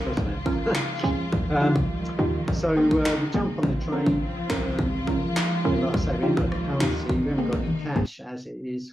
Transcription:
Already playing: C2 C#3 F3 A#3 C4 F4
0.17 C#2 F3 G#3, kick
0.46 C#4 F4 A#4, kick
0.75 finger snap, snare
1.03 C#2 C#4 F4 G#4
1.32 D#2 D#3 G3, kick
1.61 D#4 F4 G4
1.76 C#2, kick
2.19 D#2 D#4 F4 G4
2.48 G#1 C3 G#3 D#4, kick
2.77 A#3 C4 G#4
2.91 kick
3.05 finger snap, snare
3.34 G1 A#3 C4 G#4
3.63 A#1 C#3 F3 C4 F4, kick
3.92 C4 C#4 A#4
4.06 A#1, kick
4.49 C2 C4 C#4 A#4, finger snap, kick, snare
4.79 C#2 G#3 A#3, kick
5.07 C#4 F4 A#4, kick
5.36 finger snap, snare
5.64 C#2 C#4 F4 A#4
5.94 D#2 D#3 G3, kick
6.23 D#4 F4 G4
6.37 C#2, kick
6.52 cross-stick
6.80 D#2 D#4 F4 G4, finger snap, snare
7.09 G#1 C3 G#3 D#4, kick
7.38 A#3 C4 G#4
7.53 kick
7.67 high tom
7.96 G1 A#3 C4 G#4, mid tom

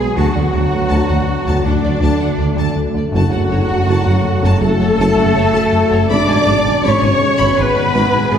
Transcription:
Already playing: F#3 G#3 B3 F#4 G#4 B4 G#5
0.16 D2 D3 F#3 A3 D4 F#4 A4 F#5 A5
0.34 D2 D3 F#5
0.52 D2 D5
0.70 D2 F#5
0.89 D2 A5
1.08 D2 F#5
1.27 D2
1.46 D2 A5
1.64 D2 D3 D4 D5 F#5
1.83 D2 D3 D5
2.01 D2 A5
2.20 D2 F#5
2.38 D2 D5
2.56 D2 A5
2.76 D2
2.94 D2 D3 D5
3.12 F#1 F#2 C#3 F#3 C#4 F#4 F#5 A5
3.30 F#1 F#3 F#5
3.49 F#1 F#2 C#5
3.68 F#1 F#2 F#5
3.87 F#1 F#2 A5
4.06 F#1 F#2 F#5
4.25 F#2
4.43 F#1 F#2 A5
4.60 F#1 F#2 A3 A4 F#5 A5
4.80 F#1 F#3 C#5
4.98 F#1 F#2 A5
5.17 F#1 F#2 F#5
5.35 F#1 F#2 C#5
5.53 F#1 F#2 A5
5.73 F#2
5.91 F#1 F#3 C#5
6.09 G#1 G#2 B2 D3 G#3 B3 D4 G#4 B4 D5 B5 D6
6.27 G#1 G#3 G#5
6.46 G#1 G#2 D5
6.65 G#1 G#2 G#5
6.83 G#1 G#2 C#4 C#5 B5 C#6
7.01 G#1 G#2 G#5
7.21 G#2
7.38 G#1 G#2 B5
7.56 G#1 G#2 B3 B4 G#5 B5
7.75 G#1 G#3 D5
7.93 G#1 G#2 B5
8.12 G#1 G#2 G#5
8.30 G#1 G#2 G#3 G#4 D5 G#5

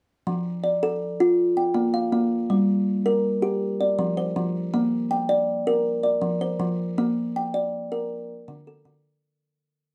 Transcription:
0.27 F3
0.64 D5
0.83 A4
1.20 F4
1.57 G5
1.74 A#3
1.94 F5
2.12 A#3
2.50 G3
3.06 A#4
3.42 G4
3.81 D5
3.99 F3
4.17 C5
4.36 F3
4.74 A#3
5.11 G5
5.29 D5
5.67 A#4
6.03 D5
6.22 F3
6.41 C5
6.60 F3
6.98 A#3
7.36 G5
7.54 D5
7.92 A#4
8.48 D3
8.67 A4
8.85 D3

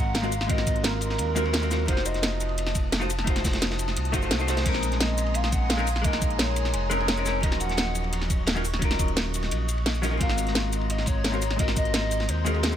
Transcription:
Already playing: G#1 G#3 C4 F4 F#4 A#4 F5 A#5 C6
0.00 F#5
0.15 F5, snare, closed hi-hat, ride
0.22 G#3 C4 F4 F#4 A#4, shaker
0.32 closed hi-hat, ride, shaker
0.41 G#1, snare
0.47 G#1 G#3 C4 F4 D#5, kick, closed hi-hat, ride
0.51 F#4 A#4
0.58 snare
0.67 kick, closed hi-hat, ride, shaker
0.76 closed hi-hat
0.84 A#4, snare, closed hi-hat, ride
1.01 closed hi-hat, ride, shaker
1.10 snare
1.18 D#2 A#4, closed hi-hat, ride
1.35 G#3 C4 F4 F#4 A#4, closed hi-hat, ride, shaker
1.44 G#3 C4 F4 F#4 A#4, ride
1.53 snare, closed hi-hat, ride
1.61 G#3 C4 F4 F#4 A#4, shaker
1.70 G#3 C4 F4 F#4 A#4, snare, closed hi-hat, ride, shaker
1.86 F1 A3 D#4 F4 C5 A5 D#6, kick, closed hi-hat, ride
1.90 F#4 C5
1.97 snare
2.05 D#5, closed hi-hat, ride, shaker
2.14 snare, closed hi-hat
2.22 snare, closed hi-hat, ride
2.40 closed hi-hat, ride, shaker
2.49 ride
2.58 closed hi-hat, ride
2.66 snare
2.75 kick, closed hi-hat, ride, shaker
2.92 snare, closed hi-hat, ride
3.00 A3 D#4 F4 F#4 C5, shaker
3.10 closed hi-hat, ride, shaker
3.18 F1, snare
3.24 F1 A3 D#4 F4, kick, closed hi-hat, ride
3.29 F#4 C5
3.36 snare, closed hi-hat
3.44 kick, snare, closed hi-hat, ride, shaker
3.53 snare, closed hi-hat, ride
3.62 snare, closed hi-hat, ride
3.70 snare, ride
3.79 closed hi-hat, ride, shaker
3.87 snare
3.96 C2, closed hi-hat, ride
4.05 closed hi-hat
4.12 F#1 A3 D#4 F4 F#4 C5, kick, closed hi-hat, ride, shaker
4.21 A3 D#4 F4 F#4 C5, ride, shaker
4.31 C2, snare, closed hi-hat, ride
4.38 A3 D#4 F4 F#4 C5, shaker
4.47 A3 D#4 F4 F#4 C5, snare, closed hi-hat, ride, shaker
4.57 snare, closed hi-hat, ride
4.63 A#1 G#3 C4 C#4 G#5 A#5 C6, kick, closed hi-hat, crash, ride
4.67 D#4 A#4
4.74 snare
4.82 closed hi-hat, ride, shaker
4.92 snare, closed hi-hat
5.00 D#5, snare, closed hi-hat, ride
5.18 closed hi-hat, ride, shaker
5.26 ride
5.34 F5, closed hi-hat, ride
5.44 snare
5.52 F#5, kick, closed hi-hat, ride, shaker
5.69 F5, snare, closed hi-hat, ride
5.77 G#3 C4 C#4 D#4 A#4, shaker
5.87 open hi-hat, ride, shaker
5.96 A#1, snare
6.02 A#1 G#3 A#3 D#5, kick, closed hi-hat, ride
6.06 D#4 A#4
6.13 snare
6.22 kick, closed hi-hat, ride, shaker
6.31 closed hi-hat
6.39 C#5, snare, closed hi-hat, ride
6.56 closed hi-hat, ride, shaker
6.64 snare
6.73 F1 C#5, closed hi-hat, ride
6.90 G#3 C4 C#4 D#4 A#4, closed hi-hat, ride, shaker
6.98 G#3 C4 C#4 D#4 A#4, ride
7.08 snare, closed hi-hat, ride
7.16 G#3 C4 C#4 D#4 A#4, shaker
7.25 G#3 C4 C#4 D#4 A#4, snare, open hi-hat, ride, shaker
7.41 D#1 F#3 C#4 D#4 D#5 C#6, kick, closed hi-hat, ride
7.45 F3 A#4
7.51 snare
7.60 F#5, closed hi-hat, ride, shaker
7.69 snare, closed hi-hat
7.77 snare, closed hi-hat, ride
7.95 closed hi-hat, ride, shaker
8.04 ride
8.13 closed hi-hat, ride
8.21 snare
8.30 kick, closed hi-hat, ride, shaker
8.47 snare, closed hi-hat, ride
8.54 F#3 C#4 D#4 F4 A#4, shaker
8.65 open hi-hat, ride, shaker
8.73 D#1, snare
8.79 D#1 F#3 C#4 D#4, kick, closed hi-hat, ride
8.84 F4 A#4
8.90 snare, closed hi-hat
8.99 kick, closed hi-hat, ride, shaker
9.08 closed hi-hat
9.16 snare, closed hi-hat, ride
9.34 closed hi-hat, ride, shaker
9.43 snare
9.51 A#1, closed hi-hat, ride
9.68 closed hi-hat, ride, shaker
9.78 ride
9.86 snare, closed hi-hat, ride
9.95 shaker
10.02 F#3 C#4 D#4 F4 A#4, snare, open hi-hat, ride, shaker
10.10 F#3 C#4 D#4 F4 A#4
10.17 G#1 G#3 C4 F4 A#5 C6, kick, closed hi-hat, ride
10.22 F#4 A#4 F5
10.29 snare
10.38 closed hi-hat, ride, shaker
10.47 snare, closed hi-hat
10.55 snare, closed hi-hat, ride
10.73 closed hi-hat, ride, shaker
10.81 ride
10.90 D#5, closed hi-hat, ride
10.98 snare
11.06 C#5, kick, closed hi-hat, ride, shaker
11.24 snare, closed hi-hat, ride
11.32 G#3 C4 F4 F#4 A#4, shaker
11.42 open hi-hat, ride, shaker
11.51 G#1, snare
11.56 G#1 G#3 C4 F4 D#5, kick, closed hi-hat, ride
11.61 F#4 A#4
11.68 snare
11.76 D#5, kick, closed hi-hat, ride, shaker
11.85 closed hi-hat
11.94 snare, closed hi-hat, ride
12.11 closed hi-hat, ride, shaker
12.20 snare
12.29 D#2 C5, closed hi-hat, ride
12.45 G#3 C4 F4 F#4 G#4 A#4, closed hi-hat, ride, shaker
12.53 G#3 C4 F4 F#4 A#4, ride
12.63 snare, closed hi-hat, ride
12.71 G#3 C4 F4 F#4 A#4, shaker

